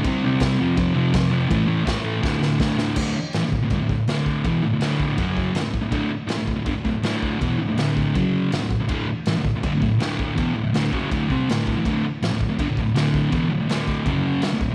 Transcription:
<<
  \new Staff \with { instrumentName = "Distorted electric guitar" } { \clef bass \time 4/4 \key d \mixolydian \tempo 4 = 162 <c g c'>8 <c g c'>8 <c g c'>8 <f, c f>8 <f, c f>8 <f, c f>8 <f, c f>8 <f, c f>8 | <a, e a>8 <a, e a>8 <a, e a>8 <a, e a>8 <d, a, d>8 <d, a, d>8 <d, a, d>8 <d, a, d>8 | <d, a, d>8 r8 <a, e>16 <d, a,>8 <d, a,>16 <g, d>16 <d, a,>16 <d, a,>8 <d, a, d>4 | <e, b, e>8 <d, a,>16 <d, a,>16 <d, a, d>4 <fis, cis fis>4 <g, d>16 <d, a,>8 <d, a,>16 |
<d, a, d>8 r8 <a, e>16 <d, a,>8 <d, a,>16 <g, d>16 <d, a,>16 <d, a,>8 <d, a, d>4 | <e, b, e>8 <d, a,>16 <d, a,>16 <d, a, d>4 <fis, cis fis>4 <g, d>16 <d, a,>8 <d, a,>16 | <d, a, d>8 r8 <a, e>16 <d, a,>8 <d, a,>16 <g, d>16 <d, a,>16 <d, a,>8 <d, a, d>4 | <e, b, e>8 <d, a,>16 <d, a,>16 <d, a, d>8 <fis, cis fis>8 <d, a, d>8 <c g c'>8 <d, a, d>8. <a, e>16 |
<d, a, d>8 r8 <a, e>16 <d, a,>8 <d, a,>16 <g, d>16 <d, a,>16 <d, a,>8 <d, a, d>4 | <e, b, e>8 <d, a,>16 <d, a,>16 <d, a, d>4 <fis, cis fis>4 <g, d>16 <d, a,>8 <d, a,>16 | }
  \new DrumStaff \with { instrumentName = "Drums" } \drummode { \time 4/4 <cymc bd>4 <cymc bd sn>4 <cymc bd>4 <cymc bd sn>4 | <cymc bd>4 <cymc bd sn>4 <bd sn>8 sn8 <bd sn>8 sn8 | <cymc bd>4 <cymc sn>8 bd8 <cymc bd>8 bd8 <cymc sn>8 bd8 | <cymc bd>4 <cymc sn>8 bd8 <cymc bd>8 bd8 <cymc sn>8 bd8 |
<cymc bd>4 <cymc sn>8 bd8 <cymc bd>8 bd8 <cymc sn>8 bd8 | <cymc bd>4 <cymc sn>8 bd8 <cymc bd>4 <cymc sn>8 bd8 | <cymc bd>4 <cymc sn>8 bd8 <cymc bd>8 bd8 <cymc sn>8 bd8 | <cymc bd>4 <cymc sn>8 bd8 <cymc bd>8 bd8 <cymc sn>8 bd8 |
<cymc bd>4 <cymc sn>8 bd8 <cymc bd>8 bd8 <cymc sn>8 bd8 | <cymc bd>4 <cymc sn>8 bd8 <cymc bd>4 <cymc sn>8 bd8 | }
>>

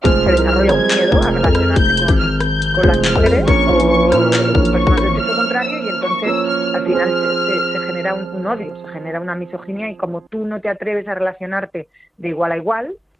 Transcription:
<<
  \new Staff \with { instrumentName = "Violin section" } { \time 4/4 \key f \minor \tempo 4 = 140 f'''4 f'''8 aes'''4. f'''4 | g'''4 f'''8 g'''4. f'''8 r8 | des'''4 des'''8 f'''4. des'''4 | f'''4 e'''8 f'''8 des'''8 e'''8 f'''8 r8 |
f'''2. r4 | r1 | }
  \new Staff \with { instrumentName = "Grand piano" } { \time 4/4 \key f \minor <f aes c' aes' c''>8. <f aes c' aes' bes'>8. <f aes c' aes' c''>4 <f aes c' aes' bes'>4.~ | <f aes c' aes' bes'>16 r2 r16 <f aes c' aes' c''>4. | <f bes des' bes' des''>8. <f bes des' bes' des''>8. <f bes des' e' bes'>4 <f bes des' bes' des''>4.~ | <f bes des' bes' des''>16 r2 r16 <f bes des' bes' des''>4. |
<f c' aes' c''>1~ | <f c' aes' c''>1 | }
  \new Staff \with { instrumentName = "808-style bass" } { \clef bass \time 4/4 \key f \minor f,,8 c,4 g,,16 r8. f,,8. f,8. | f,,8. aes,,4.~ aes,,16 f,,8. f,8 aes,,16 | bes,,8 bes,,4 bes,4 bes,,8. bes,,8 aes,,16 | r1 |
r1 | r1 | }
  \new DrumStaff \with { instrumentName = "Drums" } \drummode { \time 4/4 <hh bd>8. hh16 r8 <hh ss>8 <hc hh>8 bd16 hh16 r16 bd16 <hh ss>8 | <hh bd>8 hh16 <hh bd>16 r8 <hh ss>8 hh8 bd16 hh16 hc16 bd16 <hho ss>8 | <hh bd>8. hh16 r8 <hh ss>8 <hc hh>8 bd16 hh16 r16 bd16 <hh ss>8 | r4 r4 r4 r4 |
r4 r4 r4 r4 | r4 r4 r4 r4 | }
>>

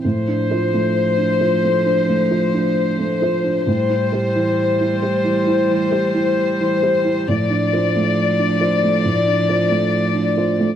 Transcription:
<<
  \new Staff \with { instrumentName = "Violin section" } { \time 4/4 \key d \dorian \tempo 4 = 67 c''1 | c''1 | d''1 | }
  \new Staff \with { instrumentName = "Felt piano" } { \time 4/4 \key d \dorian a,16 d'16 <f' c''>16 a8 d'16 <f' c''>16 a16 d'16 a16 <f' c''>16 d'8 a16 <f' c''>16 d'16 | a,16 e'16 <g' c''>16 e8 e'16 <g' c''>16 e16 e'16 e16 <g' c''>16 e'8 e16 <g' c''>16 e'16 | a,16 d'16 <f' c''>16 a8 d'16 <f' c''>16 a16 a,16 d'16 <f' c''>16 a8 d'16 <f' c''>16 a16 | }
  \new Staff \with { instrumentName = "Cello" } { \clef bass \time 4/4 \key d \dorian f1 | g1 | f1 | }
>>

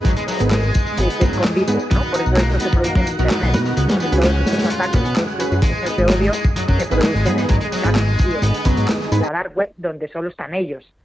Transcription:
<<
  \new Staff \with { instrumentName = "Synth stab" } { \time 4/4 \key gis \minor \tempo 4 = 129 r8. <b dis' gis' b'>16 r4. <b dis' gis' b'>16 r8. <b dis' gis' b'>16 r16 | r2 r8. <b dis' fis' ais'>16 r8 <b dis' fis' ais'>16 <b dis' fis' ais'>16 | r8. <cis' fis' gis' b'>16 r4. <cis' fis' gis' b'>16 r8. <cis' fis' gis' b'>16 r16 | r2 r8. <b dis' gis' b'>16 r8 <b dis' gis' b'>16 <b dis' gis' b'>16 |
r8. <b dis' gis' b'>16 r4. <b dis' gis' b'>16 r8. <b dis' gis' b'>16 r16 | }
  \new Staff \with { instrumentName = "Distorted electric guitar" } { \time 4/4 \key gis \minor fis16 gis16 fis16 r16 gis4 b8 fis16 fis16 r4 | b8 dis'16 r16 ais16 r16 b16 r16 ais16 ais16 r8 b8 b'16 r16 | b16 cis'16 b16 r16 cis'4 eis'8 b16 b16 r4 | gis8 b16 r16 fis16 r16 gis16 r16 fis16 fis16 r8 gis8 gis'16 r16 |
fis16 gis16 fis16 r16 gis4 b8 fis16 fis16 r4 | }
  \new Staff \with { instrumentName = "Tonewheel organ" } { \time 4/4 \key gis \minor dis'1 | fis'1~ | fis'1 | dis'1~ |
dis'1 | }
  \new Staff \with { instrumentName = "Tonewheel organ" } { \clef bass \time 4/4 \key gis \minor << { gis1 | ais'1 | gis1~ | gis1~ |
gis1 | } \\ { r1 | <dis fis>1 | <cis fis>1 | r1 |
r1 | } >> }
  \new Staff \with { instrumentName = "Analog synth bass" } { \clef bass \time 4/4 \key gis \minor gis,,16 r8 gis,,8. r8 gis,,16 r16 cis,16 gis,16 r8 gis,16 r16 | b,,16 r8 b,,8. r8 fis,16 fis,16 r16 b,,16 r16 b,,16 b,8 | cis,16 r8 cis,8. r4 ais,16 b,16 r8. fis,16 | gis,,16 r8 gis,,8. r8 fis,16 fis,16 r16 gis,,16 r16 gis,,16 gis,8 |
gis,,16 r8 gis,,8. r8 gis,,16 r16 cis,16 gis,16 r8 gis,16 r16 | }
  \new DrumStaff \with { instrumentName = "Drums" } \drummode { \time 4/4 <hh bd tamb>16 <hh tamb>16 <hho tamb>16 <hh tamb>16 <hc hh sn tamb>16 tamb16 <hh bd tamb>16 tamb16 <hh tamb>16 <hh tamb>16 <hh bd tamb>16 <hh tamb>16 <hc hh sn tamb>16 <sn tamb>16 <hh tamb>16 tamb16 | <hh bd tamb>16 tamb16 <hh tamb>16 tamb16 <hc hh sn tamb>16 <sn tamb>16 <hh tamb>16 <bd tamb>16 <hh tamb>16 <bd tamb>16 <hh tamb>16 tamb16 <hc hh sn tamb>16 <sn tamb>16 <hh sn tamb>16 <sn tamb>16 | <hh tamb>16 <hh sn tamb>16 <sn tamb>16 <hh tamb>16 <hc hh sn tamb>16 tamb16 <hh sn tamb>32 <hh sn>32 <hh sn tamb>32 <hh sn>32 <hh tamb>16 <hh tamb>16 <hh bd tamb>16 <hh tamb>16 <hc hh sn tamb>16 tamb16 <hh tamb>16 tamb16 | <hh bd tamb>16 tamb16 <hh tamb>16 tamb16 <hc hh sn tamb>16 <sn tamb>16 <hh tamb>16 <bd tamb>16 <hh tamb>16 <bd tamb>16 <hh tamb>16 tamb16 <hc hh sn tamb>16 <sn tamb>16 <hh tamb>16 <sn tamb>16 |
<hh bd tamb>16 <hh tamb>16 <hho tamb>16 <hh tamb>16 <hc hh sn tamb>16 tamb16 <hh bd tamb>16 tamb16 <hh tamb>16 <hh tamb>16 <hh bd tamb>16 <hh tamb>16 <hc hh sn tamb>16 <sn tamb>16 <hh tamb>16 tamb16 | }
>>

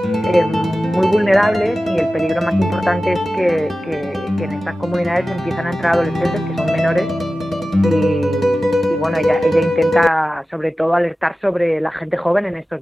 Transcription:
\new Staff \with { instrumentName = "Nylon-string guitar" } { \time 3/4 \key c \major \tempo 4 = 72 << { r32 a'32 a'32 a'32 r32 a'32 a'32 a'32 r32 a'32 a'32 a'32 r32 f''32 f''32 f''32 r32 e''32 e''32 e''32 r32 e''32 e''32 e''32 | r32 a'32 a'32 a'32 r32 a'32 a'32 a'32 r32 g'32 g'32 g'32 r32 g'32 g'32 g'32 r32 d'32 d'32 d'32 r32 f'32 f'32 f'32 | r32 g'32 g'32 g'32 r32 g'32 g'32 g'32 r32 g'32 g'32 g'32 r32 e''32 e''32 e''32 r32 d''32 d''32 d''32 r32 d''32 d''32 d''32 | r32 b'32 b'32 b'32 r32 b'32 b'32 b'32 r32 b'32 b'32 b'32 r32 b'32 b'32 b'32 r32 b'32 b'32 b'32 r32 b'32 b'32 b'32 | } \\ { a,4 c'4 e'4 | g,4 c'4 g,4 | c4 e4 e'4 | g,4 d'4 g'4 | } >> }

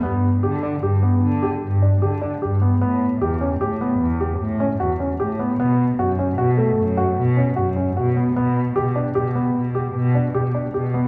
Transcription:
<<
  \new Staff \with { instrumentName = "Grand piano" } { \time 7/4 \key g \lydian \tempo 4 = 151 b4 g'8 d'8 g'8 b4 g'4 d'8 g'8 d'8 g'8 b8 | b4 g'8 cis'8 g'8 b4 g'4 cis'8 fis'8 cis'8 g'8 b8 | b4 fis'8 cis'8 fis'8 a4 fis'4 cis'8 fis'8 cis'8 fis'8 b8 | b4 g'8 d'8 g'8 b4 g'4 d'8 g'8 d'8 g'8 b8 | }
  \new Staff \with { instrumentName = "Cello" } { \clef bass \time 7/4 \key g \lydian g,4 d4 g,4 d4 g,4 d4 g,4 | a,4 e,4 a,4 e,4 a,4 e,4 a,4 | b,4 fis,4 b,4 fis,4 b,4 fis,4 b,4 | b,4 b,4 b,4 b,4 b,4 b,4 b,4 | }
>>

